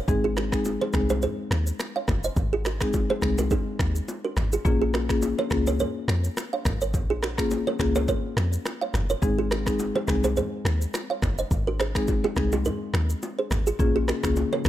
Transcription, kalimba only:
0.24 F4 G#4
0.37 F#4 A#4
0.81 G#4 C5
1.10 G#4 C5
1.23 G#4 C5
1.96 C#5 F5
2.24 C5 D#5
2.53 F4 G#4
2.66 F#4 A#4
3.10 G#4 C5
3.39 F#4 A#4
3.52 D#4 G#4
4.25 F#4 A#4
4.53 F4 G#4
4.82 F4 G#4
4.94 F#4 A#4
5.39 A#4 C#5
5.67 A#4 C#5
5.80 A#4 C#5
6.53 C#5 F5
6.82 A#4 C#5
7.10 F4 G#4
7.23 F#4 A#4
7.67 A#4 C#5
7.96 A#4 C#5
8.09 A#4 C#5
8.81 C#5 F5
9.10 A#4 C#5
9.39 F4 G#4
9.52 F#4 A#4
9.96 G#4 C5
10.24 G#4 C5
10.37 G#4 C5
11.10 C#5 F5
11.39 C5 D#5
11.67 F#4 A#4
11.80 G#4 C5
12.25 F4 G#4
12.53 F4 G#4
12.66 D#4 A#4
13.39 G#4 C5
13.67 F4 G#4
13.96 F4 G#4
14.09 F#4 A#4
14.53 A#4 C#5

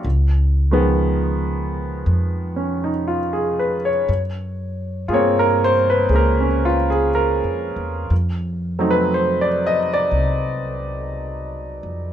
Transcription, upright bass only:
0.04 C#2
2.06 F2
4.09 F#2
5.09 G2
6.09 C#2
7.44 F2
7.76 E2
8.10 F2
10.11 C2
11.83 F2

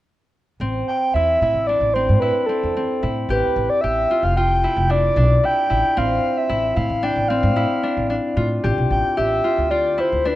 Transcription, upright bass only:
0.60 A1
1.14 E2
1.41 A2
1.54 A1
1.80 A1
2.09 A2
2.63 E2
3.03 A2
3.29 A1
3.43 D2
3.56 A1
3.84 A1
4.23 F1
4.76 F1
5.16 B1
5.70 A1
5.97 A1
6.50 A1
6.77 A2
6.90 A1
7.16 A1
7.43 A2
7.97 A1
8.37 A2
8.64 A1
8.78 B1
8.91 A1
9.18 A1
9.58 D2
10.12 D2

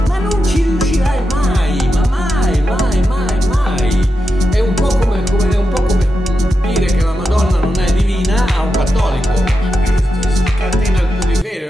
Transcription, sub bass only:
Already playing: F#1
0.31 F#1
0.81 F#1
0.94 F#1
1.31 F#1
1.80 F#1
1.93 F#1
2.30 F#1
2.79 F#1
2.92 F#1
3.29 F#1
3.78 F#1
3.91 F#1
4.28 F#1
4.78 F#1
4.90 F#1
5.27 F#1
5.77 F#1
5.90 F#1
6.26 F#1
6.76 F#1
6.89 F#1
7.26 C#2
7.75 E1
7.88 F#1
8.25 F#1
8.74 F#1
8.87 F#1
9.24 F#1
9.73 F#1
9.86 F#1
10.23 F#1
10.73 F#1
10.85 F#1
11.22 F#1

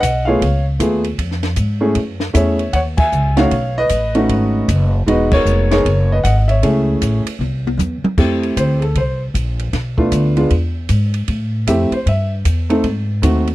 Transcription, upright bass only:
0.03 B1
0.42 C#2
0.80 D#2
1.18 F2
1.57 G#2
1.95 F#2
2.34 E2
2.73 D#2
3.12 C#2
3.51 B1
3.90 A1
4.29 G#1
4.68 F#1
5.07 E1
5.45 F1
5.85 F#1
6.24 G#1
6.63 C#2
7.01 A1
7.25 muted upright bass stroke
7.39 C2
7.77 E2
8.02 muted upright bass stroke
8.17 F2
8.57 D2
8.95 C2
9.34 A#1
9.73 B1
10.12 D2
10.50 E2
10.89 G#2
11.28 A2
11.67 F2
11.91 muted upright bass stroke
12.06 G2
12.45 E2
12.84 G#2
13.22 D#2

